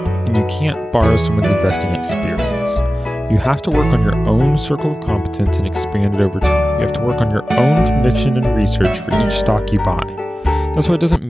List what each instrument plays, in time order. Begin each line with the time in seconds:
Already playing: steel-string acoustic guitar F#3, resonator guitar played with a steel bar B4 D#5
0.05 upright bass F#2, ukulele D#4 F#4 A4
0.34 ukulele D#4 F#4 A4 B4
0.73 ukulele D#4 F#4 A4
1.00 upright bass E2, steel-string acoustic guitar E3, ukulele E4 G#4 B4 E5, resonator guitar played with a steel bar C#5
1.05 resonator guitar played with a steel bar G#4
1.42 steel-string acoustic guitar F#3, ukulele E4 G#4 E5, resonator guitar played with a steel bar B4 D5
1.70 steel-string acoustic guitar B3, ukulele E4 G#4 B4 E5, resonator guitar played with a steel bar B4 F#5
2.09 steel-string acoustic guitar G#3, ukulele E4 G#4 E5, resonator guitar played with a steel bar C#5 E5
2.36 upright bass B1, steel-string acoustic guitar G#3, ukulele E4 G#4 B4 E5, resonator guitar played with a steel bar B4 D5
2.76 upright bass B1, ukulele E4 G#4 E5
3.05 ukulele E4 G#4 B4 E5
3.44 ukulele E4 G#4 E5
3.71 upright bass A1, steel-string acoustic guitar E3, ukulele E4 F#4 A4 C#5, resonator guitar played with a steel bar A4 C#5
4.13 ukulele E4 F#4 A4
4.39 ukulele E4 F#4 A4 C#5
4.78 ukulele E4 F#4 A4
5.06 upright bass E2, ukulele E4 F#4 A4 C#5
5.46 upright bass E2, ukulele E4 F#4 A4
5.74 ukulele E4 F#4 A4 C#5
6.14 ukulele E4 F#4 A4
6.41 upright bass D2, steel-string acoustic guitar F#3, ukulele D4 F#4 A4 D5, resonator guitar played with a steel bar D5
6.45 resonator guitar played with a steel bar A4
6.80 ukulele D4 F#4 D5
7.09 ukulele D4 F#4 A4 D5
7.47 steel-string acoustic guitar A3, ukulele D4 F#4 D5, resonator guitar played with a steel bar D5 F#5
7.75 upright bass A1, ukulele D4 F#4 A4 D5
8.15 ukulele D4 F#4 D5
8.42 upright bass A1, ukulele D4 F#4 A4 D5
8.83 steel-string acoustic guitar G3, ukulele D4 F#4, resonator guitar played with a steel bar C#5 E5
9.11 upright bass G1, steel-string acoustic guitar G3, ukulele D4 G4 A#4, resonator guitar played with a steel bar A#4 D5
9.51 ukulele D4 G4
9.79 ukulele D4 G4 A#4
10.17 ukulele D4 G4 A4
10.45 upright bass D2, ukulele D4 G4 A4 A#4
10.84 ukulele D4 G4 A4
11.11 upright bass D2, ukulele D4 A#4